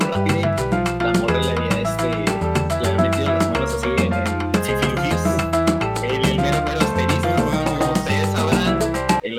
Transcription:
0.01 G3 G4 B4, high conga, high timbale, claves, maracas
0.14 G2 G3 G4 B4, high conga, maracas
0.29 high conga, low conga, high timbale, claves, maracas
0.43 E3 E4 E5, high conga, low conga, high timbale
0.58 B1 G3 G4 B4, high conga, high timbale, maracas
0.72 F3 F4 F5, high conga, maracas
0.86 high conga, high timbale, claves, maracas
1.00 F3 F4 F5, high conga, high timbale
1.14 high conga, high timbale, maracas
1.28 E2 G#3 G#4 B4, high conga, high timbale, claves, maracas
1.42 high conga, maracas
1.56 G#3 G#4 B4, high conga, high timbale
1.70 A1, high conga, high timbale, claves, maracas
1.84 E3 E4 E5, maracas
1.99 E3 E4 E5, high conga, high timbale, maracas
2.13 high conga, high timbale
2.27 G3 G4 A4, high conga, high timbale, claves, maracas
2.41 E2 G3 G4 A4, high conga, maracas
2.55 high conga, low conga, high timbale, claves, maracas
2.70 E3 E4 E5, high conga, high timbale, maracas
2.83 F#2 G3 G4 A4, high conga, high timbale, maracas
2.98 E3 E4 E5, high conga, maracas
3.13 high conga, high timbale, claves, maracas
3.26 E3 E4 E5, high conga, high timbale
3.40 high conga, high timbale, maracas
3.55 C#2 A#3 A#4 C#5, high conga, high timbale, claves, maracas
3.69 high conga, maracas
3.83 A#3 A#4 C#5, high conga, high timbale
3.97 F2, high conga, high timbale, low timbale, claves, maracas
4.11 F3 F4 F5, maracas
4.25 F3 F4 F5, high bongo, high conga, high timbale, maracas
4.40 high bongo, high conga, high timbale
4.54 G#3 G#4 C5, high bongo, high conga, high timbale, claves, maracas
4.68 C2 G#3 G#4 C5, high bongo, high conga, maracas
4.82 high bongo, high conga, low conga, high timbale, claves, maracas
4.96 F3 F4 F5, high bongo, high conga, high timbale
5.10 E2 G#3 G#4 C5, high bongo, low bongo, high conga, high timbale, maracas
5.25 E3 E4 E5, high conga, maracas
5.39 high bongo, high conga, high timbale, claves, maracas
5.53 E3 E4 E5, high bongo, high conga, high timbale, maracas
5.67 high bongo, high conga, high timbale, maracas
5.80 A1 G3 G4 A4, high bongo, high conga, high timbale, claves, maracas
5.96 high bongo, high conga, maracas
6.09 G3 G4 A4, high bongo, high conga, high timbale
6.23 D2, high bongo, low bongo, high conga, high timbale, low timbale, claves, maracas
6.38 F3 F4 F5, high conga, maracas
6.52 F3 F4 F5, high bongo, high timbale, maracas
6.67 high bongo, high conga, high timbale
6.80 A3 A4 C5, high bongo, high conga, high timbale, claves, maracas
6.95 F2 A3 A4 C5, high bongo, high conga, maracas
7.09 high bongo, high conga, low conga, high timbale, claves, maracas
7.23 F3 F4 F5, high bongo, high conga, high timbale
7.37 B1 A3 A4 C5, high bongo, low bongo, high conga, high timbale, low timbale, maracas
7.52 D#3 D#4 D#5, high conga, maracas
7.66 high bongo, high conga, high timbale, claves, maracas
7.80 D#3 D#4 D#5, high bongo, high conga, high timbale, maracas
7.95 high bongo, high conga, maracas
8.09 G2 G3 G4 A4, high bongo, high conga, claves, maracas
8.24 high bongo, high conga, maracas
8.37 G3 G4 A4, high bongo, high conga, low timbale, maracas
8.52 C2, high bongo, low bongo, high conga, low timbale, claves, maracas
8.66 E3 E4 E5, high conga, low timbale, maracas
8.80 E3 E4 E5, cowbell, high conga, maracas
8.94 G3 G4 C5, high conga, low agogo, maracas
9.09 cowbell, high conga, low agogo, claves, maracas

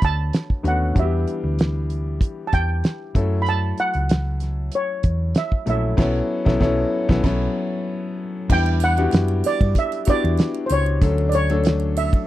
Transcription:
Already playing: D3 A3 B3 C#4 F#4
0.02 D2 A5, kick, closed hi-hat
0.33 snare, closed hi-hat
0.50 kick
0.63 D#2 D3 A3 B3 C#4 F#4, closed hi-hat
0.68 F#5
0.95 E2 E3 G3 B3 D4 F#4, kick, closed hi-hat
0.99 G4 E5
1.27 closed hi-hat
1.44 D2
1.59 snare, closed hi-hat
1.90 closed hi-hat
2.21 kick, closed hi-hat
2.47 A5
2.53 E2 G5, kick, closed hi-hat
2.84 snare, closed hi-hat
3.15 F#2 F#3 A3 C#4 E4 A4, kick, closed hi-hat
3.42 B5
3.46 A5, closed hi-hat
3.78 F#5, closed hi-hat
3.94 C#2, closed hi-hat
4.09 snare, closed hi-hat
4.40 snare, closed hi-hat
4.72 C#5, closed hi-hat
5.03 E2, kick, closed hi-hat
5.35 E5, snare, closed hi-hat
5.52 kick
5.66 A#1 F#3 A3 C#4 E4 A4 E5, closed hi-hat
5.97 B1 F#3 B3 C#4 E4 A4, kick, snare, crash
6.45 B1 F#3 B3 C#4 E4 A4, kick, snare
6.60 B1 F#3 B3 C#4 E4 A4, kick, snare
7.09 B1 F#3 B3 C#4 E4 A4, kick, snare
7.23 B1 F#3 B3 C#4 E4 A4, kick, snare, crash
8.49 E2 G3 B3 D4 E4 G4 G5, kick, crash, muted triangle
8.66 muted triangle
8.80 F#5, closed hi-hat, triangle
8.97 B3 D4 E4 F#4 G4, closed hi-hat, muted triangle
9.11 F#2, snare, closed hi-hat, muted triangle
9.28 muted triangle
9.44 D5, snare, open hi-hat, triangle
9.61 G2, kick, muted triangle
9.75 E5, kick, closed hi-hat, muted triangle
9.92 closed hi-hat, muted triangle
10.05 B3 D4 E4 F#4 G4, muted fingered electric bass stroke, kick, closed hi-hat, triangle
10.10 D5
10.24 E2, muted triangle
10.38 snare, closed hi-hat, muted triangle
10.55 muted triangle
10.66 C5, triangle
10.70 C#2 C#5, closed hi-hat
10.86 muted triangle
11.01 D2 F#3 A3 C#4 D4 A4, kick, closed hi-hat, muted triangle
11.18 muted triangle
11.29 D5, triangle
11.33 C#5, closed hi-hat
11.49 F#3 A3 C#4 D4 A4, closed hi-hat, muted triangle
11.64 snare, closed hi-hat, muted triangle
11.80 muted triangle
11.97 E5, open hi-hat, triangle
12.13 kick, muted triangle

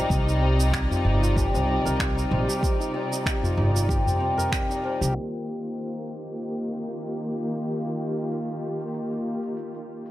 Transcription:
Already playing: C3 G3 D#4 F4 G4 A#4 C5 D5
0.10 C2 C4, kick, shaker
0.27 D#4, shaker
0.42 C4
0.59 D#4, shaker
0.73 G3, finger snap, kick, shaker
0.91 F4, tabla ge, shaker
1.05 G1 D#4
1.22 F4, shaker
1.36 G4, kick, tabla na, shaker
1.54 C2 C4, tabla na, tabla tin, shaker
1.68 C4
1.85 C2 A#4, shaker
1.99 G3, finger snap, kick, shaker
2.17 D#4, shaker
2.31 A#1 C5
2.48 G4, tabla na, tabla tin, shaker
2.62 C4, kick, shaker
2.80 D#4, shaker
2.94 C4, tabla tin
3.11 D#4, shaker
3.26 G3, finger snap, kick, shaker
3.43 F4, tabla ge, shaker
3.57 G1 D#4, tabla tin
3.74 F4, tabla tin, shaker
3.89 G4, kick, shaker
4.06 C4, tabla ge, shaker
4.20 C4, tabla tin
4.38 A#4, tabla ge, shaker
4.52 G3, finger snap, kick, shaker
4.69 D#4, tabla tin, shaker
4.83 C5, tabla na
5.01 C2 G4, shaker
5.15 D#3 A#3 F4 G4, open hi-hat
5.33 open hi-hat, shaker
5.65 open hi-hat, shaker
5.79 open hi-hat, shaker
5.98 shaker
6.28 open hi-hat, shaker
6.42 open hi-hat, shaker
6.60 shaker
6.91 open hi-hat, shaker
7.05 open hi-hat, shaker
7.24 shaker
7.54 open hi-hat, shaker
7.68 open hi-hat, shaker
7.86 open hi-hat, shaker
8.17 open hi-hat, shaker
8.32 open hi-hat, shaker
8.50 shaker
8.80 open hi-hat, shaker
8.95 open hi-hat, shaker
9.12 open hi-hat, shaker
9.43 open hi-hat, shaker
9.57 open hi-hat, shaker
9.74 open hi-hat, shaker
10.06 open hi-hat, shaker

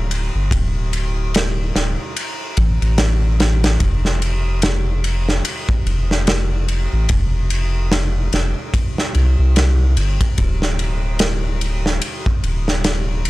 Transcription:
Already playing: D1
0.11 ride
0.35 G1
0.51 D1, kick, ride
0.93 ride
1.34 snare, ride
1.75 D1, snare, ride
2.16 ride
2.57 A1, kick, ride
2.82 A1, ride
2.98 snare, ride
3.40 snare, ride
3.64 snare, ride
3.80 F1, kick, ride
4.05 snare
4.22 ride
4.62 snare, ride
5.04 ride
5.29 snare
5.45 ride
5.69 kick
5.86 F1, ride
6.11 snare
6.27 snare, ride
6.68 ride
6.93 A1
7.09 F1, kick, ride
7.50 ride
7.92 snare, ride
8.33 F1, snare, ride
8.74 kick, ride
8.98 snare
9.15 C2, ride
9.39 C2
9.56 snare, ride
9.97 G1, ride
10.21 kick, ride
10.38 D1, kick, ride
10.62 snare
10.79 ride
11.19 snare, ride
11.61 ride
11.86 snare
12.02 ride
12.26 kick
12.44 D1, ride
12.68 snare
12.84 snare, ride
13.25 ride

